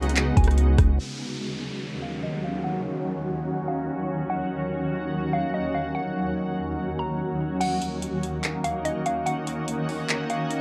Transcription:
Already playing: 808-style bass C#2, ambient pad C#3 G#3 B3 D#4 F#4, synth pluck F#5
0.03 closed hi-hat
0.09 closed hi-hat
0.16 clap, closed hi-hat
0.37 808-style bass C#2, synth pluck G#5, kick, closed hi-hat
0.44 cross-stick, closed hi-hat
0.51 closed hi-hat
0.58 closed hi-hat
0.78 808-style bass C#2, kick, cross-stick, closed hi-hat
0.99 ambient pad D#2 D#3 F#3 C#4 F#4, synth pluck F#5, downlifter
2.02 synth pluck F5
2.23 synth pluck D#5
2.44 synth pluck F5
2.64 synth pluck F#5
3.68 synth pluck F5
4.30 synth pluck F#5
5.33 synth pluck F5
5.54 synth pluck D#5
5.75 synth pluck F5
5.95 synth pluck F#5
6.99 synth pluck A#5
7.61 ambient pad D#3 A#3 C#4 D#4 F#4, synth pluck F#5, closed hi-hat, crash
7.82 closed hi-hat
8.02 closed hi-hat
8.23 closed hi-hat
8.44 clap, closed hi-hat
8.64 synth pluck F5, closed hi-hat
8.85 synth pluck D#5, closed hi-hat
9.06 synth pluck F5, closed hi-hat
9.26 synth pluck F#5, closed hi-hat
9.47 closed hi-hat
9.68 closed hi-hat
9.89 open hi-hat
10.09 clap, closed hi-hat
10.30 synth pluck F5, closed hi-hat
10.51 closed hi-hat

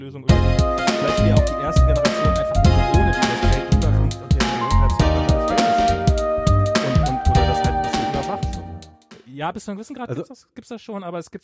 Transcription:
0.29 upright bass F1, grand piano C4 F4 G#4 D#5, string section F4 G#4 C5 D#5, kick, closed hi-hat
0.59 soft synth lead D#5, kick, closed hi-hat
0.78 string section F4 G#4 C5 D#5, soft synth lead F5, muted upright bass stroke, closed hi-hat
0.88 soft synth lead D#5, snare, clap, closed hi-hat
1.07 string section F4 G#4 C5 D#5, muted upright bass stroke, snare
1.17 upright bass G#1, closed hi-hat
1.37 soft synth lead D5, kick, closed hi-hat
1.47 soft synth lead D#5, closed hi-hat
1.66 muted upright bass stroke
1.76 upright bass C2, kick, closed hi-hat
1.96 soft synth lead D5, closed hi-hat
2.05 soft synth lead D#5, snare, clap, closed hi-hat
2.25 upright bass F2, kick
2.36 closed hi-hat
2.55 upright bass F#1, soft synth lead F5, closed hi-hat
2.64 upright bass F1, grand piano C4 F4 G#4 D#5, string section F4 G#4 C5 D#5, soft synth lead G#5, kick, closed hi-hat
2.94 upright bass F1, kick, closed hi-hat
3.13 string section F4 G#4 C5 D#5, closed hi-hat
3.23 muted upright bass stroke, snare, clap, closed hi-hat
3.42 upright bass F1, string section F4 G#4 C5 D#5, snare
3.53 closed hi-hat
3.72 upright bass G#1, kick, closed hi-hat
3.82 upright bass G#1, closed hi-hat
4.11 closed hi-hat
4.31 kick, closed hi-hat
4.41 grand piano G#5, snare, clap, closed hi-hat
4.61 grand piano C6
4.71 upright bass F1, grand piano A#5, closed hi-hat
4.90 upright bass E2, grand piano G#5, closed hi-hat
4.99 upright bass D#2, grand piano A#3 D#4 G4 D#5, string section D#4 G4 A#4 D5, kick, closed hi-hat
5.29 soft synth lead D#5, kick, closed hi-hat
5.48 string section D#4 G4 A#4 D5, soft synth lead F5, muted upright bass stroke, closed hi-hat
5.58 snare, clap, closed hi-hat
5.78 string section D#4 G4 A#4 D5, muted upright bass stroke, snare
5.88 upright bass F2, closed hi-hat
6.07 soft synth lead D#5, kick, closed hi-hat
6.18 closed hi-hat
6.37 muted upright bass stroke
6.47 upright bass G2, kick, closed hi-hat
6.66 closed hi-hat
6.76 snare, clap, closed hi-hat
6.95 upright bass D#3, kick
7.03 soft synth lead F#5, closed hi-hat
7.08 soft synth lead G5
7.25 upright bass E2, closed hi-hat
7.35 upright bass D#2, grand piano A#3 D#4 G4 D5, string section D#4 G4 A#4 D5, kick, closed hi-hat
7.64 upright bass D#2, kick, closed hi-hat
7.84 string section D#4 G4 A#4 D5, closed hi-hat
7.94 muted upright bass stroke, snare, clap, closed hi-hat
8.13 upright bass D#2, string section D#4 G4 A#4 D5, snare
8.23 closed hi-hat
8.43 upright bass F2, kick, closed hi-hat
8.53 upright bass F2, closed hi-hat
8.82 closed hi-hat
9.02 closed hi-hat
9.11 snare, clap, closed hi-hat
9.41 upright bass D#2, closed hi-hat
9.60 upright bass E2, closed hi-hat

